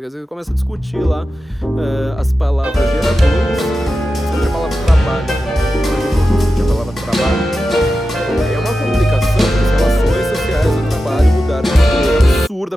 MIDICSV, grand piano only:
0, 0, Header, 1, 2, 480
1, 0, Start_track
1, 0, Key_signature, -2, "minor"
1, 0, Tempo, 281690
1, 818, Time_signature, 4, 2, 24, 8
1, 21257, End_track
2, 0, Start_track
2, 0, Title_t, "Grand piano"
2, 0, Program_c, 0, 0
2, 1594, Note_on_c, 0, 58, 54
2, 1603, Note_on_c, 0, 62, 50
2, 1608, Note_on_c, 0, 63, 52
2, 1624, Note_on_c, 0, 67, 64
2, 1766, Note_off_c, 0, 58, 0
2, 1770, Note_off_c, 0, 62, 0
2, 1773, Note_off_c, 0, 63, 0
2, 1781, Note_off_c, 0, 67, 0
2, 2756, Note_on_c, 0, 57, 47
2, 2764, Note_on_c, 0, 60, 49
2, 2773, Note_on_c, 0, 63, 49
2, 2785, Note_on_c, 0, 67, 54
2, 3457, Note_off_c, 0, 57, 0
2, 3462, Note_off_c, 0, 60, 0
2, 3466, Note_off_c, 0, 63, 0
2, 3472, Note_off_c, 0, 67, 0
2, 4677, Note_on_c, 0, 58, 49
2, 4694, Note_on_c, 0, 60, 43
2, 4702, Note_on_c, 0, 65, 41
2, 4711, Note_on_c, 0, 69, 49
2, 4927, Note_off_c, 0, 58, 0
2, 4935, Note_off_c, 0, 60, 0
2, 4940, Note_off_c, 0, 65, 0
2, 4944, Note_off_c, 0, 69, 0
2, 5926, Note_on_c, 0, 58, 55
2, 5934, Note_on_c, 0, 60, 45
2, 5941, Note_on_c, 0, 65, 47
2, 5947, Note_on_c, 0, 69, 63
2, 6556, Note_off_c, 0, 58, 0
2, 6560, Note_off_c, 0, 60, 0
2, 6563, Note_off_c, 0, 65, 0
2, 6567, Note_off_c, 0, 69, 0
2, 6597, Note_on_c, 0, 60, 50
2, 6604, Note_on_c, 0, 62, 46
2, 6618, Note_on_c, 0, 65, 46
2, 6622, Note_on_c, 0, 68, 56
2, 6848, Note_off_c, 0, 60, 0
2, 6852, Note_off_c, 0, 62, 0
2, 6858, Note_off_c, 0, 65, 0
2, 6860, Note_off_c, 0, 68, 0
2, 7349, Note_on_c, 0, 59, 59
2, 7367, Note_on_c, 0, 62, 51
2, 7369, Note_on_c, 0, 65, 49
2, 7383, Note_on_c, 0, 68, 63
2, 7527, Note_off_c, 0, 59, 0
2, 7536, Note_off_c, 0, 62, 0
2, 7537, Note_off_c, 0, 65, 0
2, 7545, Note_off_c, 0, 68, 0
2, 9764, Note_on_c, 0, 58, 55
2, 9775, Note_on_c, 0, 62, 53
2, 9777, Note_on_c, 0, 63, 53
2, 9791, Note_on_c, 0, 67, 67
2, 10396, Note_off_c, 0, 58, 0
2, 10402, Note_off_c, 0, 62, 0
2, 10403, Note_off_c, 0, 63, 0
2, 10410, Note_off_c, 0, 67, 0
2, 10733, Note_on_c, 0, 60, 51
2, 10734, Note_on_c, 0, 56, 65
2, 10748, Note_on_c, 0, 63, 57
2, 10763, Note_on_c, 0, 67, 65
2, 10900, Note_off_c, 0, 60, 0
2, 10901, Note_off_c, 0, 56, 0
2, 10908, Note_off_c, 0, 63, 0
2, 10915, Note_off_c, 0, 67, 0
2, 11193, Note_on_c, 0, 56, 50
2, 11195, Note_on_c, 0, 59, 47
2, 11211, Note_on_c, 0, 62, 51
2, 11212, Note_on_c, 0, 68, 58
2, 11370, Note_off_c, 0, 56, 0
2, 11371, Note_off_c, 0, 59, 0
2, 11379, Note_off_c, 0, 62, 0
2, 11380, Note_off_c, 0, 68, 0
2, 12347, Note_on_c, 0, 55, 50
2, 12355, Note_on_c, 0, 58, 49
2, 12365, Note_on_c, 0, 62, 47
2, 12372, Note_on_c, 0, 65, 58
2, 12604, Note_off_c, 0, 55, 0
2, 12608, Note_off_c, 0, 58, 0
2, 12613, Note_off_c, 0, 62, 0
2, 12617, Note_off_c, 0, 65, 0
2, 14092, Note_on_c, 0, 57, 64
2, 14104, Note_on_c, 0, 60, 49
2, 14115, Note_on_c, 0, 63, 55
2, 14119, Note_on_c, 0, 67, 66
2, 14259, Note_off_c, 0, 57, 0
2, 14265, Note_off_c, 0, 60, 0
2, 14271, Note_off_c, 0, 63, 0
2, 14273, Note_off_c, 0, 67, 0
2, 15036, Note_on_c, 0, 58, 58
2, 15040, Note_on_c, 0, 60, 56
2, 15055, Note_on_c, 0, 65, 51
2, 15064, Note_on_c, 0, 66, 64
2, 15211, Note_off_c, 0, 58, 0
2, 15213, Note_off_c, 0, 60, 0
2, 15220, Note_off_c, 0, 65, 0
2, 15225, Note_off_c, 0, 66, 0
2, 16681, Note_on_c, 0, 58, 51
2, 16695, Note_on_c, 0, 60, 46
2, 16699, Note_on_c, 0, 65, 46
2, 16710, Note_on_c, 0, 69, 59
2, 17380, Note_off_c, 0, 58, 0
2, 17387, Note_off_c, 0, 60, 0
2, 17389, Note_off_c, 0, 65, 0
2, 17395, Note_off_c, 0, 69, 0
2, 18118, Note_on_c, 0, 57, 53
2, 18129, Note_on_c, 0, 60, 45
2, 18137, Note_on_c, 0, 63, 48
2, 18143, Note_on_c, 0, 67, 55
2, 18366, Note_off_c, 0, 57, 0
2, 18372, Note_off_c, 0, 60, 0
2, 18376, Note_off_c, 0, 63, 0
2, 18379, Note_off_c, 0, 67, 0
2, 18875, Note_on_c, 0, 57, 58
2, 18886, Note_on_c, 0, 60, 53
2, 18897, Note_on_c, 0, 62, 55
2, 18903, Note_on_c, 0, 66, 69
2, 19047, Note_off_c, 0, 57, 0
2, 19053, Note_off_c, 0, 60, 0
2, 19058, Note_off_c, 0, 62, 0
2, 19061, Note_off_c, 0, 66, 0
2, 20301, Note_on_c, 0, 58, 68
2, 20315, Note_on_c, 0, 60, 62
2, 20319, Note_on_c, 0, 62, 67
2, 20319, Note_on_c, 0, 65, 65
2, 20336, Note_on_c, 0, 69, 75
2, 20479, Note_off_c, 0, 58, 0
2, 20487, Note_off_c, 0, 60, 0
2, 20488, Note_off_c, 0, 62, 0
2, 20488, Note_off_c, 0, 65, 0
2, 20497, Note_off_c, 0, 69, 0
2, 20783, Note_on_c, 0, 58, 57
2, 20798, Note_on_c, 0, 62, 55
2, 20799, Note_on_c, 0, 60, 58
2, 20809, Note_on_c, 0, 65, 59
2, 20812, Note_on_c, 0, 67, 63
2, 20959, Note_off_c, 0, 58, 0
2, 20967, Note_off_c, 0, 62, 0
2, 20968, Note_off_c, 0, 60, 0
2, 20973, Note_off_c, 0, 65, 0
2, 20974, Note_off_c, 0, 67, 0
2, 21257, End_track
0, 0, End_of_file